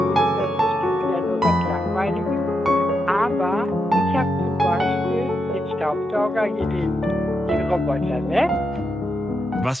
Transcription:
0.00 1.41 F#2 medium
0.00 1.46 C#3 soft
0.00 1.47 F#3 medium
0.00 1.23 A3 medium
0.00 0.10 C#4 medium
0.00 0.30 F#4 soft
0.00 1.47 C#6 loud
0.00 1.47 D6 loud
0.16 0.53 A4 medium
0.16 0.60 G#5 loud
0.40 0.74 C#5 medium
0.59 0.95 A4 medium
0.59 1.44 A5 medium
0.83 1.16 F#4 medium
1.03 1.36 C#4 soft
1.23 1.44 A3 soft
1.42 3.91 F2 medium
1.42 2.68 B5 loud
1.65 1.99 F3 soft
1.86 2.19 G#3 soft
2.07 2.40 F3 medium
2.26 2.60 C#4 soft
2.47 2.81 G#4 soft
2.66 3.02 C#4 medium
2.66 3.93 C#6 loud
2.89 3.23 C#5 soft
3.09 3.43 G#4 medium
3.30 3.64 C#4 soft
3.52 3.86 G#3 soft
3.72 3.94 F3 soft
3.92 6.54 F#2 medium
3.92 4.60 A5 medium
4.16 4.52 C#3 soft
4.38 4.74 F#3 soft
4.60 4.96 A3 soft
4.60 4.83 G#5 medium
4.80 5.18 C#4 soft
4.80 5.26 F#5 medium
5.05 5.40 F#4 soft
5.29 5.63 A4 soft
5.50 5.84 C#5 soft
5.71 6.06 A4 soft
5.93 6.28 F#4 soft
6.15 6.50 C#4 soft
6.38 6.59 A3 soft
6.60 7.49 D2 medium
6.82 7.18 A2 soft
7.03 7.42 F#3 soft
7.03 7.50 D5 medium
7.27 7.51 A3 soft
7.49 8.47 D2 soft
7.49 8.49 E5 medium
7.76 8.15 D3 soft
8.01 8.40 F#3 soft
8.25 8.50 C4 soft
8.49 9.50 C#2 soft
8.49 9.52 F5 medium
8.77 9.17 G#2 soft
9.02 9.42 G#3 soft
9.28 9.53 B3 soft
9.52 9.65 F#2 soft
9.52 9.65 F#5 soft

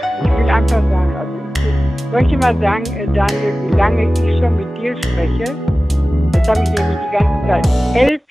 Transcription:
0.00 0.19 G#2 medium
0.00 0.20 G#3 medium
0.00 3.69 G#3 medium
0.00 0.21 D4 medium
0.00 0.22 D4 medium
0.00 0.22 F#4 medium
0.00 0.22 B4 medium
0.00 0.23 B4 medium
0.00 0.27 D5 medium
0.00 0.44 F#5 medium
0.00 0.65 F#5 medium
0.21 3.23 C#3 medium
0.21 3.24 B3 medium
0.25 1.08 C#2 loud
0.25 3.70 C#3 medium
0.25 7.60 B3 medium
0.25 3.69 E4 medium
0.25 3.26 E4 medium
0.25 3.27 G#4 medium
0.25 kick loud
0.30 3.28 C#5 medium
0.68 closed hi-hat medium
1.55 1.89 C#2 loud
1.55 finger snap loud
1.55 closed hi-hat medium
1.98 closed hi-hat medium
2.20 2.70 E2 medium
2.20 kick medium
2.42 closed hi-hat medium
2.85 2.95 C#2 soft
2.85 closed hi-hat medium
3.08 3.24 C#2 medium
3.27 3.72 C#3 medium
3.27 3.69 B3 medium
3.27 3.73 E4 medium
3.27 3.73 G#4 medium
3.27 finger snap loud
3.27 closed hi-hat medium
3.32 3.74 C#5 medium
3.68 7.14 E3 medium
3.68 7.16 B3 medium
3.73 4.56 E2 medium
3.73 7.60 E3 medium
3.73 7.60 D4 medium
3.73 7.17 F#4 medium
3.73 7.60 G#4 medium
3.73 7.18 G#4 medium
3.73 kick loud
3.78 6.76 D5 medium
4.16 closed hi-hat medium
5.03 5.36 B1 loud
5.03 finger snap loud
5.03 closed hi-hat medium
5.46 closed hi-hat medium
5.68 5.85 D2 medium
5.68 kick medium
5.90 6.06 C#2 medium
5.90 closed hi-hat medium
6.11 6.28 D2 medium
6.33 6.54 E5 medium
6.33 kick medium
6.33 closed hi-hat medium
6.44 closed hi-hat medium
6.55 6.72 E2 medium
6.55 6.76 F#5 medium
6.55 closed hi-hat medium
6.66 closed hi-hat medium
6.77 6.94 E2 medium
6.77 7.19 C#5 medium
6.77 7.19 F#5 medium
6.77 7.18 G#5 medium
6.77 7.68 G#5 loud
6.77 finger snap loud
6.77 closed hi-hat medium
7.20 7.37 D2 medium
7.20 7.42 D5 medium
7.20 7.42 G#5 medium
7.20 7.61 B5 medium
7.20 kick medium
7.42 7.59 B1 medium
7.42 7.85 B4 medium
7.42 7.84 E5 medium
7.61 8.09 B1 loud
7.61 8.09 B2 medium
7.61 8.09 A3 medium
7.61 8.09 B3 medium
7.61 8.09 D4 medium
7.61 kick loud
7.61 closed hi-hat medium
7.61 crash medium
7.65 8.09 D4 medium
7.65 8.09 A4 medium
7.65 8.09 F#5 loud
7.70 8.09 D5 medium

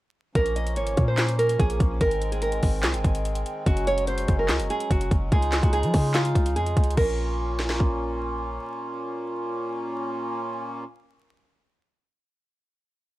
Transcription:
0.35 0.78 A#1 loud
0.35 1.99 F3 medium
0.35 1.99 A#3 medium
0.35 1.99 C#4 medium
0.35 0.55 A#4 loud
0.35 kick loud
0.35 closed hi-hat medium
0.46 closed hi-hat soft
0.56 0.75 D#5 medium
0.56 closed hi-hat medium
0.67 closed hi-hat medium
0.76 0.96 G#1 loud
0.76 1.06 C#5 medium
0.76 closed hi-hat medium
0.87 closed hi-hat medium
0.97 1.57 A#2 loud
0.97 kick medium
0.97 closed hi-hat medium
1.08 1.37 C5 medium
1.18 snare loud
1.18 clap loud
1.18 closed hi-hat medium
1.28 closed hi-hat medium
1.39 1.58 A#4 medium
1.39 closed hi-hat medium
1.49 closed hi-hat medium
1.59 1.79 A#1 loud
1.59 1.79 G#4 medium
1.59 kick medium
1.59 closed hi-hat medium
1.70 closed hi-hat medium
1.80 2.00 A#1 loud
1.80 kick loud
1.80 closed hi-hat medium
2.01 2.60 G#1 loud
2.01 3.65 D#3 medium
2.01 6.94 G#3 medium
2.01 3.65 C4 medium
2.01 2.30 A#4 loud
2.01 kick loud
2.01 closed hi-hat medium
2.11 closed hi-hat soft
2.22 closed hi-hat medium
2.32 2.42 G#4 medium
2.32 closed hi-hat medium
2.42 2.81 A#4 medium
2.42 closed hi-hat medium
2.52 closed hi-hat medium
2.63 2.85 G#1 loud
2.63 kick medium
2.63 open hi-hat medium
2.83 2.96 C2 loud
2.83 3.62 G#4 medium
2.83 snare loud
2.83 clap medium
2.83 closed hi-hat medium
2.94 3.04 G#1 loud
2.94 closed hi-hat medium
3.04 3.44 G#1 loud
3.04 kick medium
3.04 closed hi-hat medium
3.15 closed hi-hat medium
3.25 closed hi-hat medium
3.35 closed hi-hat medium
3.46 closed hi-hat medium
3.66 4.26 F#1 loud
3.66 5.30 F#3 medium
3.66 5.30 C#4 medium
3.66 3.86 F#4 loud
3.66 kick loud
3.66 closed hi-hat medium
3.77 closed hi-hat soft
3.87 4.06 C#5 medium
3.87 closed hi-hat medium
3.98 closed hi-hat medium
4.07 4.37 C5 medium
4.07 closed hi-hat medium
4.18 closed hi-hat medium
4.28 4.51 F#1 loud
4.28 kick medium
4.28 closed hi-hat medium
4.39 4.68 A#4 medium
4.49 4.61 C#2 loud
4.49 snare loud
4.49 clap loud
4.49 closed hi-hat medium
4.59 4.69 F#1 loud
4.59 closed hi-hat medium
4.70 4.89 G#4 medium
4.70 closed hi-hat medium
4.80 closed hi-hat medium
4.90 5.10 F#1 loud
4.90 5.10 F#4 medium
4.90 kick medium
4.90 closed hi-hat medium
5.01 closed hi-hat medium
5.11 5.31 F#1 loud
5.11 kick loud
5.11 closed hi-hat medium
5.32 5.62 C#2 loud
5.32 6.96 C#3 medium
5.32 6.96 D#4 medium
5.32 6.96 F4 medium
5.32 5.61 G#4 loud
5.32 kick loud
5.32 closed hi-hat medium
5.42 closed hi-hat soft
5.52 snare medium
5.52 clap medium
5.52 closed hi-hat medium
5.63 5.85 C#2 loud
5.63 5.73 F#4 medium
5.63 kick medium
5.63 closed hi-hat medium
5.73 6.12 G#4 medium
5.73 closed hi-hat medium
5.83 5.93 F3 loud
5.83 closed hi-hat medium
5.94 6.34 C#3 loud
5.94 kick medium
5.94 open hi-hat medium
6.14 6.53 F4 loud
6.14 snare loud
6.14 clap medium
6.14 closed hi-hat medium
6.25 closed hi-hat medium
6.35 6.58 C#2 loud
6.35 kick medium
6.35 closed hi-hat medium
6.46 closed hi-hat medium
6.56 6.76 F2 loud
6.56 6.95 G#4 medium
6.56 closed hi-hat medium
6.66 closed hi-hat medium
6.77 6.97 C#2 loud
6.77 kick loud
6.77 closed hi-hat medium
6.84 closed hi-hat medium
6.90 closed hi-hat soft
6.97 8.59 A#1 loud
6.97 10.84 A#2 medium
6.97 10.84 A#3 medium
6.97 10.84 C#4 medium
6.97 10.84 F4 medium
6.97 8.18 A#4 medium
6.97 kick loud
6.97 crash medium
7.59 snare medium
7.70 snare medium
7.80 kick medium

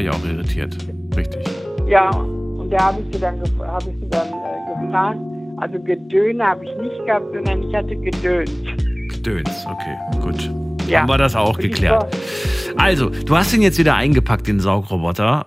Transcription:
0.00 0.44 D#2 medium
0.00 1.39 D#3 medium
0.00 1.40 A#3 medium
0.00 1.41 C#4 medium
0.00 1.10 F4 medium
0.00 1.11 F#4 medium
0.12 snare loud
0.12 clap medium
0.12 closed hi-hat medium
0.44 1.41 F2 medium
0.44 kick medium
0.44 closed hi-hat soft
0.79 closed hi-hat medium
1.12 1.32 C#5 medium
1.12 kick medium
1.12 closed hi-hat medium
1.33 1.45 C5 medium
1.45 1.65 A#4 medium
1.45 snare loud
1.45 clap medium
1.45 closed hi-hat medium
1.65 1.78 G#4 medium
1.78 1.99 F#4 medium
1.78 kick loud
2.00 2.13 F4 medium
2.07 4.06 G2 medium
2.07 4.07 A#3 medium
2.12 3.08 G1 loud
2.12 4.08 D4 medium
2.12 4.09 F4 medium
2.12 kick loud
2.12 closed hi-hat medium
2.16 4.10 A4 medium
2.79 snare loud
2.79 clap medium
2.79 closed hi-hat medium
3.13 4.09 A#1 medium
3.13 snare soft
3.13 closed hi-hat soft
3.45 kick medium
3.45 closed hi-hat medium
3.80 closed hi-hat soft
4.12 4.32 F5 medium
4.12 snare loud
4.12 clap medium
4.12 closed hi-hat medium
4.33 4.45 A5 medium
4.45 4.65 G5 medium
4.67 4.98 F5 medium
4.75 6.73 D#3 medium
4.75 6.74 A#3 medium
4.79 6.75 C#4 medium
4.79 6.43 F4 medium
4.83 6.45 F#4 medium
6.47 6.66 C#5 medium
6.67 6.79 C5 medium
6.79 6.99 A#4 medium
6.99 7.12 G#4 medium
7.13 7.32 F#4 medium
7.33 7.46 F4 medium
7.41 9.39 G2 medium
7.41 9.40 A#3 medium
7.45 8.42 G1 loud
7.45 9.42 D4 medium
7.45 9.43 F4 medium
7.45 kick loud
7.45 closed hi-hat medium
7.50 9.44 A4 medium
8.13 snare loud
8.13 clap medium
8.13 closed hi-hat medium
8.46 9.42 A#1 medium
8.46 snare soft
8.46 closed hi-hat soft
8.79 kick medium
8.79 closed hi-hat medium
9.14 closed hi-hat medium
9.45 9.65 F5 medium
9.45 snare loud
9.45 clap medium
9.45 closed hi-hat medium
9.66 9.78 A5 medium
9.79 9.98 G5 medium
10.00 10.32 F5 medium
10.08 12.06 D#3 medium
10.08 12.07 A#3 medium
10.12 11.11 D#2 loud
10.12 12.08 C#4 medium
10.12 11.76 F4 medium
10.12 kick loud
10.12 closed hi-hat medium
10.16 11.78 F#4 medium
10.34 snare soft
10.79 snare loud
10.79 clap medium
10.79 closed hi-hat medium
11.11 12.08 F2 medium
11.11 kick loud
11.11 closed hi-hat soft
11.46 closed hi-hat medium
11.79 11.99 C#5 medium
11.79 kick medium
11.79 closed hi-hat soft
12.00 12.12 C5 medium
12.12 12.32 A#4 medium
12.12 snare loud
12.12 clap medium
12.12 closed hi-hat medium
12.32 12.44 G#4 medium
12.45 12.65 F#4 medium
12.45 kick loud
12.66 12.79 F4 medium
12.74 14.64 G2 medium
12.74 14.64 A#3 medium
12.78 13.75 G1 loud
12.78 14.64 D4 medium
12.78 14.64 F4 medium
12.78 kick loud
12.78 closed hi-hat medium
12.82 14.64 A4 medium
13.46 snare loud
13.46 clap medium
13.46 closed hi-hat medium
13.80 14.64 A#1 medium
13.80 snare soft
13.80 closed hi-hat soft
14.12 kick medium
14.12 closed hi-hat medium
14.47 closed hi-hat soft

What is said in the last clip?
ich auch irritiert. Richtig. Ja, und da habe ich sie dann, habe ich sie dann äh, gefragt. Also Gedöne habe ich nicht gehabt, sondern ich hatte Gedöns. Gedöns. Okay, gut. Ja. Haben wir das auch Und geklärt. Also, du hast ihn jetzt wieder eingepackt, den Saugroboter.